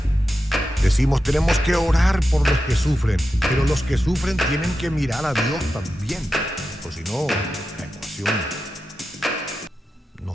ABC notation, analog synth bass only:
X:1
M:4/4
L:1/16
Q:"Swing 16ths" 1/4=124
K:B
V:1 name="Analog synth bass" clef=bass
G,,,4- G,,, z G,,,4 D,,, G,,,4 B,,, | B,,,4- B,,, z B,,,4- B,,, B,,, F,,, B,,,3 | B,,,4- B,,, z B,,,3 F,,,4- F,,, D,, z | G,,,4- G,,, z G,,,4- G,,, G,,, G,, G,,,3 |
G,,,4- G,,, z G,,,4 D,,, G,,,4 B,,, |]